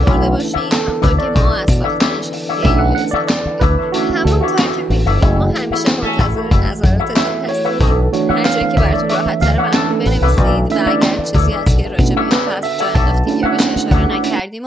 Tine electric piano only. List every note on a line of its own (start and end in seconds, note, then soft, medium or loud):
0.06 0.49 A3 medium
0.06 0.49 C#4 soft
0.06 0.50 D4 soft
0.06 0.50 E4 medium
0.71 1.01 A4 medium
1.03 1.10 B4 medium
1.18 2.60 D5 medium
2.63 3.07 A3 soft
2.63 3.07 C#4 soft
2.63 3.07 D4 soft
2.63 3.08 E4 medium
2.63 2.80 E5 medium
2.79 2.94 F#5 medium
2.95 3.03 F#5 loud
3.11 3.19 D5 loud
3.27 3.61 D5 loud
3.60 3.94 B4 loud
3.92 4.22 A3 soft
3.92 4.23 C#4 soft
3.92 4.23 D4 soft
3.92 4.23 E4 medium
3.92 4.26 F#4 medium
4.25 4.42 A4 medium
4.41 5.02 F#4 medium
5.21 7.76 A3 soft
5.21 7.76 E4 medium
5.21 7.76 G#4 medium
7.16 7.46 E5 medium
7.49 7.65 C#5 medium
7.65 7.81 B4 medium
7.80 8.10 A4 medium
8.12 10.67 E3 medium
8.12 9.72 A3 medium
8.12 9.73 D4 medium
8.12 8.29 F#4 medium
8.12 10.66 C#5 medium
8.29 8.44 F#5 loud
8.45 8.78 F5 loud
8.77 8.94 E5 loud
8.94 9.10 D5 medium
9.10 9.43 E5 medium
9.41 9.49 F5 loud
9.58 9.74 F#5 loud
9.74 10.03 A3 medium
9.74 10.03 C#4 medium
9.74 10.03 D4 soft
9.74 10.03 E4 medium
9.74 9.91 A5 loud
9.91 10.07 A4 medium
10.07 10.22 B4 medium
10.23 10.30 B4 medium
10.39 10.54 D5 medium
10.70 11.13 A3 medium
10.70 11.13 C#4 medium
10.70 11.13 D4 medium
10.70 11.13 E4 medium
10.70 10.88 E5 loud
10.88 11.79 D5 medium
11.98 12.27 A3 medium
11.98 12.28 C#4 soft
11.98 12.28 D4 soft
11.98 12.28 E4 medium
12.31 12.48 B4 loud
12.47 12.54 D5 medium
12.63 12.96 E5 loud
12.95 13.40 A5 loud
13.26 14.19 A3 medium
13.26 14.19 C#4 medium
13.26 14.19 D4 medium
13.26 14.19 E4 medium
13.43 13.88 F#5 loud
13.91 14.40 F#5 medium
14.23 14.40 A3 soft
14.23 14.40 C#4 soft
14.23 14.40 D4 soft
14.23 14.40 E4 soft